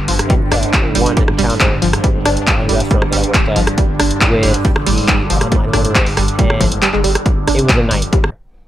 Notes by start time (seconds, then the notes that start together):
Already playing: G2 D3
0.08 G1 F3, open hi-hat
0.19 cross-stick, closed hi-hat
0.30 G3, kick, closed hi-hat
0.41 G1
0.52 G1 D4, cross-stick, open hi-hat
0.63 closed hi-hat
0.73 G3, kick, clap, closed hi-hat
0.84 G1
0.95 G1 G3, open hi-hat
1.06 closed hi-hat
1.17 G3, kick, closed hi-hat
1.28 G1, cross-stick
1.38 G1 G3, open hi-hat
1.50 open hi-hat
1.60 G3, kick, clap, closed hi-hat
1.71 G1
1.82 G1 F3, open hi-hat
1.93 cross-stick, closed hi-hat
2.04 G3, kick, closed hi-hat
2.15 G1
2.25 G1 D4, cross-stick, open hi-hat
2.37 closed hi-hat
2.47 G3, kick, clap, closed hi-hat
2.58 G1
2.69 G1 G3, open hi-hat
2.80 closed hi-hat
2.91 G3, kick, closed hi-hat
3.02 G1, cross-stick
3.12 G1 G3, open hi-hat
3.24 closed hi-hat
3.34 G3, kick, clap, closed hi-hat
3.45 G1
3.56 G1 F3, open hi-hat
3.67 cross-stick, closed hi-hat
3.78 G3, kick, closed hi-hat
3.89 G1
3.99 G1 D4, cross-stick, open hi-hat
4.11 closed hi-hat
4.21 G3, kick, clap, closed hi-hat
4.32 G1
4.43 G1 G3, open hi-hat
4.54 closed hi-hat
4.65 G3, kick, closed hi-hat
4.76 G1, cross-stick
4.86 G1 G3, open hi-hat
4.98 open hi-hat
5.08 G3, kick, clap, closed hi-hat
5.19 G1
5.30 G1 F3, open hi-hat
5.41 cross-stick, closed hi-hat
5.52 G3, kick, closed hi-hat
5.63 G1
5.73 G1 D4, cross-stick, open hi-hat
5.85 closed hi-hat
5.95 G3, kick, clap, closed hi-hat
6.06 G1, open hi-hat
6.17 G1 G3, cross-stick, open hi-hat
6.28 closed hi-hat
6.39 G3, kick, closed hi-hat
6.50 G1, cross-stick
6.60 G1 F3, kick, open hi-hat
6.72 closed hi-hat
6.82 G3, clap, closed hi-hat
6.93 G1 G#3, clap
7.04 G1 G3, open hi-hat
7.15 cross-stick, closed hi-hat
7.26 G2 D3 G3, kick, closed hi-hat
7.37 G1
7.47 G1 D4, cross-stick, open hi-hat
7.59 closed hi-hat
7.69 G3, kick, clap, closed hi-hat
7.80 G1
7.91 G1 G3, open hi-hat
8.02 closed hi-hat
8.13 G3, kick, closed hi-hat
8.24 G1, cross-stick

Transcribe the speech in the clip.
in uh, one encounter, or you know, at a restaurant that I worked at with the online ordering, and it was a nightmare.